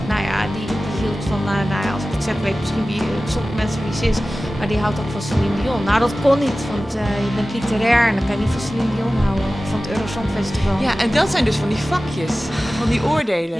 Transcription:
Already playing: distorted electric guitar G3
0.08 fingered electric bass G1, distorted electric guitar G2 D3, transistor combo organ G4 A#4 D5, kick, open hi-hat
0.13 distorted electric guitar G3
0.67 fingered electric bass G1, transistor combo organ G4 A#4 D5, snare, clap, open hi-hat
0.94 fingered electric bass G1, distorted electric guitar D3 G3, kick
0.99 distorted electric guitar G2
1.25 fingered electric bass G1, transistor combo organ G4 A#4 D5, kick, open hi-hat
1.53 fingered electric bass D2
1.83 fingered electric bass G1, transistor combo organ G4, snare, clap, open hi-hat
1.87 transistor combo organ A#4 D5
2.11 fingered electric bass D1, distorted electric guitar D2 A2, transistor combo organ F4 A4 D5, kick
2.15 distorted electric guitar D3
2.42 fingered electric bass D1, open hi-hat
2.98 fingered electric bass D1, distorted electric guitar D2 A2, transistor combo organ F4, snare, clap, open hi-hat
3.02 distorted electric guitar D3, transistor combo organ A4 D5
3.29 fingered electric bass D1, kick
3.58 fingered electric bass D1, transistor combo organ F4 A4 E5, kick, open hi-hat
3.86 fingered electric bass A1
4.14 fingered electric bass D1, transistor combo organ F4 A4 D5, snare, clap, open hi-hat
4.43 fingered electric bass D1, distorted electric guitar D2 A2
4.47 distorted electric guitar D3
4.73 fingered electric bass D1, transistor combo organ F4 A4 D5, kick, open hi-hat
5.29 fingered electric bass D1, distorted electric guitar D2 A2 D3, transistor combo organ F4 A4 D5, snare, clap, open hi-hat
5.60 fingered electric bass D1, kick
5.88 fingered electric bass D1, transistor combo organ F4 A4 E5, kick, open hi-hat
6.17 fingered electric bass A1, clap
6.45 fingered electric bass D1, transistor combo organ F4 A4 D5, snare, clap, open hi-hat
6.75 fingered electric bass D1
7.02 fingered electric bass C2, distorted electric guitar C3 G3, transistor combo organ G4 C5 E5, kick, crash
7.06 distorted electric guitar C4
7.62 fingered electric bass C2, transistor combo organ G4 C5 E5, snare, clap, open hi-hat
7.90 fingered electric bass C2, distorted electric guitar C3 G3 C4, kick
8.17 fingered electric bass C2, transistor combo organ G4 C5 E5, open hi-hat
8.21 kick
8.50 fingered electric bass G1
8.77 fingered electric bass C2, transistor combo organ G4 C5 E5, snare, clap, open hi-hat
9.07 fingered electric bass C2
9.35 fingered electric bass G1, distorted electric guitar G2 D3 G3, transistor combo organ G4 A#4 D5, kick, open hi-hat
9.95 fingered electric bass G1, transistor combo organ G4 A#4 F5, snare, clap, open hi-hat
10.22 fingered electric bass G1, distorted electric guitar G2 D3 G3, kick
10.51 fingered electric bass G1, transistor combo organ G4 A#4 D5, kick, open hi-hat
10.83 fingered electric bass D2
11.12 fingered electric bass C#2, transistor combo organ G4 A#4, snare, clap, open hi-hat
11.16 transistor combo organ C5
11.39 fingered electric bass D1, distorted electric guitar D2 A2, transistor combo organ F4 A4 D5, kick
11.44 distorted electric guitar D3
11.71 fingered electric bass D1, open hi-hat
12.27 fingered electric bass D1, distorted electric guitar D2 A2, transistor combo organ F4 A4 D5, snare, clap, open hi-hat
12.32 distorted electric guitar D3
12.58 fingered electric bass D1, kick
12.85 fingered electric bass D1, transistor combo organ F4 A4 E5, kick, open hi-hat
13.16 fingered electric bass A1

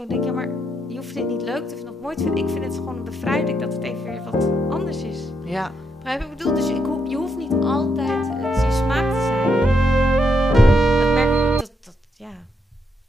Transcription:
0.09 grand piano A#2 F3 C4 D4
0.14 grand piano A4
1.16 grand piano A#3 D4 F4 A#4
2.17 grand piano F2 F3
2.23 grand piano G#3 D#4
2.28 grand piano G4
3.23 grand piano A#2 F3
3.29 grand piano G#3 D4
3.34 grand piano C5
3.82 grand piano D5
4.08 grand piano F5
4.33 grand piano D#2 D#3 G3 F4 C5
6.45 grand piano C2 C3 A#3 D#4 D5
7.50 grand piano F2 C3 G3 A3 D#4 D5
8.05 trumpet G4, grand piano A5
8.17 grand piano G5
8.30 grand piano F5
8.43 trumpet A4, grand piano D#5
8.57 upright bass A#1, tenor saxophone C4
8.96 trumpet G4
9.13 trumpet A4
9.44 grand piano D3 G3 C4 F4, trumpet A#4
9.62 upright bass F1, trumpet C5
10.18 trumpet D5
10.50 grand piano D3 G3 C4 E4
10.55 trumpet A#4
10.67 upright bass E1, tenor saxophone D4

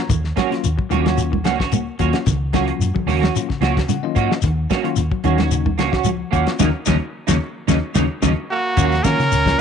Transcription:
0.09 fingered electric bass D#2, clean electric guitar D#3, kick, closed hi-hat, high conga, low conga, shekere
0.24 snare
0.36 clean electric guitar A#3 C#4 F#4, kick, snare, closed hi-hat, high conga, shekere
0.50 tine electric piano F#3 A#3 C#4 F4, muted clean electric guitar stroke, snare, closed hi-hat
0.64 fingered electric bass D#2, closed hi-hat, high conga, shekere
0.78 clean electric guitar F#3, kick
0.90 fingered electric bass D#2, clean electric guitar D#3 A#3 C#4 F#4, tine electric piano F#3 A#3 C#4 F4, closed hi-hat, high conga, low conga, shekere
1.05 clean electric guitar C#4 F#4, snare, closed hi-hat, high conga
1.18 muted clean electric guitar stroke, closed hi-hat, high conga, shekere
1.32 clean electric guitar D#3, kick, high conga
1.44 fingered electric bass C#2, clean electric guitar C#3 A#3 C#4 F#4, snare, closed hi-hat, high conga, shekere
1.59 clean electric guitar C#4 F#4, kick, snare
1.72 clean electric guitar A#3, closed hi-hat, high conga, shekere
1.99 fingered electric bass D#2, clean electric guitar F#3 A#3 C#4 F#4, tine electric piano F#3 A#3 C#4 F4, kick, closed hi-hat, shekere
2.13 snare, closed hi-hat
2.26 fingered electric bass C#2, clean electric guitar D#3, kick, snare, closed hi-hat, high conga, low conga, shekere
2.53 clean electric guitar F#3 A#3 C#4 F#4, tine electric piano F#3 A#3 C#4 F4, kick, snare, closed hi-hat, high conga, shekere
2.68 clean electric guitar F3, closed hi-hat
2.79 fingered electric bass F#2, closed hi-hat, high conga, shekere
2.95 clean electric guitar F#3, kick, low conga
3.06 fingered electric bass D#2, clean electric guitar C#3 A#3 C#4 F#4, open hi-hat, high conga, low conga, shekere
3.21 clean electric guitar D#3 C#4 F#4, snare, closed hi-hat, high conga
3.35 tine electric piano F#3 A#3 C#4 F4, closed hi-hat, high conga, shekere
3.49 clean electric guitar C#3, kick, snare
3.60 fingered electric bass C#2, tine electric piano F#3 A#3 C#4 F4, clean electric guitar A#3 C#4 F#4, snare, closed hi-hat, high conga, shekere
3.77 kick, snare, closed hi-hat
3.88 clean electric guitar C#3, tine electric piano C#4 F4 F#5, closed hi-hat, high conga, shekere
4.03 clean electric guitar D#3, tine electric piano F#3 A#3 C#4 F4 D#5
4.15 fingered electric bass G#2, clean electric guitar A#3 C#4 F#4, kick, closed hi-hat, shekere
4.32 snare
4.42 fingered electric bass D#2, clean electric guitar D#3, kick, closed hi-hat, high conga, low conga, shekere
4.70 clean electric guitar A#3 C#4 F#4, kick, snare, closed hi-hat, high conga, shekere
4.83 clean electric guitar D#3, tine electric piano F#3 A#3 C#4 F4, closed hi-hat
4.96 fingered electric bass D#2, closed hi-hat, high conga, shekere
5.12 clean electric guitar F#3, kick
5.24 fingered electric bass D#2, clean electric guitar D#3 A#3 C#4 F#4, tine electric piano F#3 A#3 C#4 D#4, closed hi-hat, high conga, low conga, shekere
5.38 clean electric guitar C#4 F#4, snare, closed hi-hat, high conga
5.51 clean electric guitar C#3, closed hi-hat, high conga, shekere
5.66 clean electric guitar D#3, kick, high conga
5.78 fingered electric bass C#2, clean electric guitar C#3 A#3 C#4 F#4, snare, closed hi-hat, high conga, shekere
5.92 clean electric guitar C#4 F#4, kick, snare
6.04 clean electric guitar F3, closed hi-hat, high conga, shekere
6.31 fingered electric bass D#2, tine electric piano F#3 A#3 C#4 F4, clean electric guitar F#3 A#3 C#4 F#4, kick, closed hi-hat, shekere
6.47 snare, closed hi-hat
6.59 fingered electric bass D#2, clean electric guitar C#3 D#3 F#3 A#3 C#4 D#4, tine electric piano A#3 C#4 D#4, kick, snare, high conga, shekere
6.86 fingered electric bass D#2, clean electric guitar C#3 D#3 F#3 A#3 C#4 D#4, tine electric piano A#3 C#4 D#4, kick, snare, high conga, shekere
7.27 fingered electric bass D#2, clean electric guitar C#3 D#3 F#3 A#3 C#4 D#4, tine electric piano A#3 C#4 D#4, kick, snare, high conga, shekere
7.67 fingered electric bass D#2, clean electric guitar C#3 D#3 F#3 A#3 C#4 D#4, tine electric piano A#3 C#4 D#4, kick, snare, high conga, shekere
7.94 fingered electric bass D#2, clean electric guitar C#3 D#3 F#3 A#3 C#4 D#4, tine electric piano A#3 C#4 D#4, kick, snare, high conga, shekere
8.22 fingered electric bass D#2, clean electric guitar C#3 D#3 F#3 A#3 C#4 D#4, tine electric piano A#3 C#4 D#4, kick, snare, high conga, shekere
8.50 alto saxophone A#3, trumpet F#4
8.77 fingered electric bass D#2, clean electric guitar D#3 A#3 C#4 F#4, tine electric piano F#3 A#3 C#4 F4, kick, closed hi-hat, high conga, shekere
8.92 snare, shekere
9.04 fingered electric bass D#3, tine electric piano F#3 A#3 C#4 F4, clean electric guitar A#3 C#4, alto saxophone C#4, trumpet A#4, muted clean electric guitar stroke, kick, snare, closed hi-hat, high conga, shekere
9.19 fingered electric bass C#3, clean electric guitar D#3, snare, closed hi-hat, shekere
9.32 fingered electric bass C#2, snare, closed hi-hat, high conga, shekere
9.45 tine electric piano F#3 A#3 C#4 F4, kick, snare, shekere

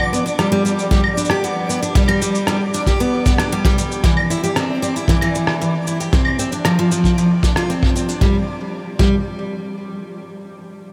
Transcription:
Already playing: steel-string acoustic guitar B3, synth texture D5 D6
0.00 claves
0.13 steel-string acoustic guitar B3, shaker
0.26 steel-string acoustic guitar D4, shaker
0.39 steel-string acoustic guitar G3, cross-stick, shaker
0.52 steel-string acoustic guitar G3
0.65 steel-string acoustic guitar G3, shaker
0.79 shaker
0.91 steel-string acoustic guitar G3, kick, shaker
1.04 claves
1.17 steel-string acoustic guitar D4, shaker
1.25 shaker
1.30 steel-string acoustic guitar G4, cross-stick
1.44 steel-string acoustic guitar B3, shaker
1.69 steel-string acoustic guitar B3, shaker
1.83 steel-string acoustic guitar D4, shaker
1.95 steel-string acoustic guitar G3, kick, shaker
2.08 steel-string acoustic guitar G3, claves
2.22 steel-string acoustic guitar G3, shaker
2.35 shaker
2.47 steel-string acoustic guitar G3, cross-stick, shaker
2.74 steel-string acoustic guitar D4, shaker
2.86 steel-string acoustic guitar G4, kick, shaker
3.00 steel-string acoustic guitar B3, shaker
3.26 steel-string acoustic guitar B3, kick, shaker
3.38 steel-string acoustic guitar D4, cross-stick, shaker
3.52 steel-string acoustic guitar G3
3.65 steel-string acoustic guitar G3, kick
3.78 steel-string acoustic guitar G3, shaker
3.92 shaker
4.04 steel-string acoustic guitar E3, kick, shaker
4.17 claves
4.30 steel-string acoustic guitar E4, shaker
4.44 steel-string acoustic guitar G4, shaker
4.56 steel-string acoustic guitar C4, cross-stick, shaker
4.82 steel-string acoustic guitar C4, shaker
4.96 steel-string acoustic guitar E4, shaker
5.08 steel-string acoustic guitar E3, kick, shaker
5.21 steel-string acoustic guitar E3, claves
5.35 steel-string acoustic guitar E3, shaker
5.47 cross-stick
5.61 steel-string acoustic guitar E3, shaker
5.87 steel-string acoustic guitar E4, shaker
6.00 steel-string acoustic guitar G4, shaker
6.13 steel-string acoustic guitar C4, kick, shaker
6.25 claves
6.39 steel-string acoustic guitar C4, shaker
6.52 steel-string acoustic guitar D4, shaker
6.65 steel-string acoustic guitar F3, cross-stick, claves, shaker
6.79 steel-string acoustic guitar F3
6.92 steel-string acoustic guitar F3, shaker
7.04 kick, shaker
7.18 steel-string acoustic guitar F3, shaker
7.43 steel-string acoustic guitar D4, kick, shaker
7.56 steel-string acoustic guitar F4, cross-stick, shaker
7.70 steel-string acoustic guitar C4, shaker
7.83 kick
7.96 steel-string acoustic guitar C4, shaker
8.09 steel-string acoustic guitar D4, shaker
8.21 steel-string acoustic guitar G3, kick
8.99 steel-string acoustic guitar G3, kick

